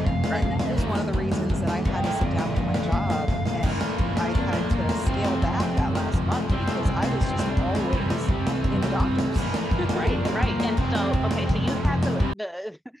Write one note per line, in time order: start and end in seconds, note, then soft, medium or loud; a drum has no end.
0.06 0.37 F1 loud
0.06 0.23 F2 medium
0.06 0.23 C3 medium
0.06 0.23 F3 medium
0.06 0.23 A3 medium
0.06 0.76 F5 medium
0.06 kick loud
0.06 ride medium
0.24 0.41 F2 medium
0.24 0.41 C3 medium
0.24 0.41 F3 medium
0.24 0.42 A3 medium
0.24 snare loud
0.42 0.72 D2 loud
0.42 0.58 F2 medium
0.42 0.59 C3 medium
0.42 0.59 F3 medium
0.42 0.59 A3 medium
0.42 kick loud
0.42 ride medium
0.59 0.76 F2 medium
0.59 0.76 C3 medium
0.59 0.77 F3 medium
0.59 0.77 A3 medium
0.59 snare loud
0.77 0.93 D#2 medium
0.77 0.94 D#3 loud
0.77 0.95 G3 loud
0.77 0.95 A#3 medium
0.77 0.95 D#4 medium
0.77 kick loud
0.77 ride medium
0.95 1.11 D#2 medium
0.95 1.12 D#3 medium
0.95 1.13 G3 medium
0.95 1.12 A#3 medium
0.95 snare loud
1.13 1.29 D#2 medium
1.13 1.30 D#3 medium
1.13 1.31 G3 medium
1.13 1.30 A#3 medium
1.13 kick loud
1.13 ride medium
1.31 1.47 D#2 medium
1.31 1.48 D#3 medium
1.31 1.49 G3 medium
1.31 1.49 A#3 medium
1.31 snare loud
1.49 1.65 C2 medium
1.49 1.66 D#3 medium
1.49 1.67 G3 medium
1.49 1.66 A#3 medium
1.49 kick loud
1.49 ride medium
1.67 1.83 D#2 medium
1.67 1.84 D#3 medium
1.67 1.84 G3 medium
1.67 1.84 A#3 medium
1.67 snare loud
1.85 2.00 C2 loud
1.85 2.02 D#3 medium
1.85 2.02 G3 medium
1.85 2.02 A#3 medium
1.85 2.04 D#5 medium
1.85 2.03 G5 loud
1.85 kick loud
1.85 ride medium
2.03 2.19 A#1 medium
2.03 2.21 A#2 medium
2.03 2.20 D3 medium
2.03 2.21 F3 loud
2.03 2.21 A#3 medium
2.03 2.20 A#4 medium
2.03 2.23 G5 loud
2.03 snare loud
2.21 2.36 F2 medium
2.21 2.38 A#2 medium
2.21 2.37 D3 medium
2.21 2.38 F3 medium
2.21 2.38 D5 medium
2.21 2.38 F5 medium
2.21 kick loud
2.21 ride medium
2.39 2.55 A#1 medium
2.39 2.56 A#2 medium
2.39 2.56 D3 medium
2.39 2.56 F3 medium
2.39 2.55 D5 medium
2.39 2.54 F5 medium
2.39 snare loud
2.55 2.72 A#1 medium
2.55 2.74 A#2 medium
2.55 2.74 D3 medium
2.55 2.74 F3 loud
2.55 2.73 D5 medium
2.55 2.74 F5 medium
2.55 kick loud
2.55 ride medium
2.74 2.90 A#1 medium
2.74 2.91 A#2 medium
2.74 2.91 D3 medium
2.74 2.91 F3 medium
2.74 2.92 D5 medium
2.74 2.93 F5 loud
2.74 snare loud
2.92 3.22 A#1 loud
2.92 3.09 A#2 medium
2.92 3.10 D3 medium
2.92 3.09 F3 loud
2.92 3.63 F5 loud
2.92 kick loud
2.92 ride medium
3.10 3.27 A#2 medium
3.10 3.28 D3 medium
3.10 3.27 F3 medium
3.10 snare loud
3.28 3.58 A#1 loud
3.28 3.45 A#2 medium
3.28 3.45 D3 medium
3.28 3.45 F3 medium
3.28 kick loud
3.28 snare medium
3.46 3.61 A#2 medium
3.46 3.63 D3 medium
3.46 3.63 F3 medium
3.46 snare loud
3.62 3.76 A#1 loud
3.62 4.52 A#2 medium
3.62 4.33 E3 medium
3.62 4.52 F3 loud
3.62 4.50 A#3 loud
3.62 4.33 E4 loud
3.62 kick loud
3.62 crash loud
3.67 5.07 D4 loud
3.67 5.08 F4 loud
3.81 3.94 A#2 medium
3.81 snare loud
3.98 4.11 A#1 medium
3.98 kick loud
3.98 ride medium
4.17 4.30 A#1 loud
4.17 snare loud
4.33 4.47 F2 loud
4.33 4.71 D4 loud
4.33 kick loud
4.33 ride medium
4.37 4.70 D5 medium
4.51 4.66 A#1 medium
4.51 4.68 A#2 medium
4.51 4.70 F3 medium
4.51 4.69 A#3 medium
4.51 snare loud
4.69 4.95 E1 loud
4.69 5.05 A#2 medium
4.69 5.06 F3 medium
4.69 5.04 A#3 medium
4.69 kick loud
4.69 ride medium
4.73 5.07 A#3 loud
4.73 5.06 A#4 medium
4.89 snare loud
5.04 5.19 F1 medium
5.04 5.94 F2 medium
5.04 5.95 C3 loud
5.04 6.49 A3 loud
5.04 5.73 C4 medium
5.04 5.75 C5 medium
5.04 kick loud
5.04 ride medium
5.09 5.94 F3 loud
5.09 6.51 C4 loud
5.09 6.50 F4 loud
5.24 5.37 F2 medium
5.24 snare loud
5.42 5.55 F1 medium
5.42 kick loud
5.42 ride medium
5.59 5.72 F1 loud
5.59 snare loud
5.77 5.90 C2 loud
5.77 kick loud
5.77 ride medium
5.95 6.08 F1 medium
5.95 6.11 F2 medium
5.95 6.14 C3 medium
5.95 6.13 F3 medium
5.95 snare loud
6.12 6.37 F1 loud
6.12 6.48 F2 medium
6.12 6.47 C3 medium
6.12 6.50 F3 loud
6.12 kick loud
6.12 ride medium
6.32 snare loud
6.49 6.62 C2 loud
6.49 7.37 C3 medium
6.49 7.38 G3 loud
6.49 7.37 C4 loud
6.49 7.92 E4 loud
6.49 7.18 C5 medium
6.49 kick loud
6.49 ride medium
6.54 7.24 C4 medium
6.68 6.79 C3 medium
6.68 snare loud
6.85 6.97 C2 medium
6.85 kick loud
6.85 ride medium
7.03 7.15 C2 loud
7.03 snare loud
7.21 7.33 G2 medium
7.21 7.48 C4 medium
7.21 7.47 C5 medium
7.21 kick loud
7.21 ride medium
7.38 7.51 C2 medium
7.38 7.56 G3 medium
7.38 7.55 C4 medium
7.38 snare loud
7.42 7.54 C3 medium
7.49 7.77 D4 loud
7.49 7.74 D5 medium
7.55 7.81 C2 loud
7.55 7.89 C3 medium
7.55 7.91 G3 medium
7.55 7.92 C4 medium
7.55 kick loud
7.55 ride medium
7.75 7.93 E3 medium
7.75 7.93 E4 loud
7.75 snare loud
7.90 8.04 C2 medium
7.90 8.80 C3 medium
7.90 8.81 G3 loud
7.90 kick loud
7.90 ride medium
7.95 8.27 E3 medium
7.95 8.80 C4 loud
7.95 9.35 E4 loud
7.95 8.31 E4 loud
8.10 8.23 C3 medium
8.10 snare loud
8.28 8.40 C2 medium
8.28 8.46 G3 medium
8.28 8.46 G4 loud
8.28 kick loud
8.28 ride medium
8.46 8.58 C2 loud
8.46 8.80 E3 medium
8.46 8.80 E4 medium
8.46 snare loud
8.64 8.76 G2 medium
8.64 kick loud
8.64 ride medium
8.81 8.93 C2 loud
8.81 9.15 E3 medium
8.81 8.99 G3 medium
8.81 8.98 C4 medium
8.81 9.15 E4 loud
8.81 snare loud
8.86 8.98 C3 medium
8.99 9.24 C2 loud
8.99 9.34 C3 medium
8.99 9.34 G3 medium
8.99 9.35 C4 medium
8.99 kick loud
8.99 ride medium
9.19 snare loud
9.34 9.48 A#1 loud
9.34 10.23 A#2 medium
9.34 10.04 E3 medium
9.34 10.23 F3 loud
9.34 10.22 A#3 loud
9.34 10.78 D4 loud
9.34 kick loud
9.34 crash loud
9.38 10.08 E4 medium
9.53 9.65 A#2 medium
9.53 snare loud
9.71 9.83 A#1 medium
9.71 kick loud
9.71 ride medium
9.89 10.01 A#1 loud
9.89 snare loud
10.07 10.19 F2 loud
10.07 10.26 D4 medium
10.07 10.25 D5 medium
10.07 kick loud
10.07 ride medium
10.24 10.36 A#1 medium
10.24 10.40 A#2 medium
10.24 10.41 F3 medium
10.24 10.41 A#3 medium
10.24 10.42 C4 medium
10.24 10.42 C5 medium
10.24 snare loud
10.41 10.66 G1 loud
10.41 10.76 A#2 medium
10.41 10.77 F3 medium
10.41 10.78 A#3 medium
10.41 10.76 A#4 medium
10.41 kick loud
10.41 ride medium
10.45 10.78 A#3 medium
10.60 snare loud
10.77 10.90 F1 loud
10.77 11.66 F2 medium
10.77 11.66 C3 loud
10.77 11.64 F3 loud
10.77 12.21 A3 loud
10.77 11.45 C4 medium
10.77 12.22 C4 loud
10.77 11.46 C5 medium
10.77 kick loud
10.77 ride medium
10.95 11.08 F2 medium
10.95 snare loud
11.13 11.26 F1 medium
11.13 kick loud
11.13 ride medium
11.31 11.44 F1 loud
11.31 snare loud
11.49 11.61 C2 loud
11.49 kick loud
11.49 ride medium
11.65 11.79 F1 medium
11.65 11.83 C3 medium
11.65 11.83 F3 medium
11.65 snare loud
11.69 11.82 F2 medium
11.83 12.08 F1 loud
11.83 12.19 F2 medium
11.83 12.17 C3 medium
11.83 12.20 F3 medium
11.83 kick loud
11.83 ride medium
12.03 snare loud
12.18 12.32 C2 medium
12.18 12.33 C3 medium
12.18 12.33 E3 medium
12.18 12.33 G3 loud
12.18 12.33 C4 loud
12.18 12.33 E4 loud
12.18 kick loud
12.18 ride medium
12.22 12.33 E4 loud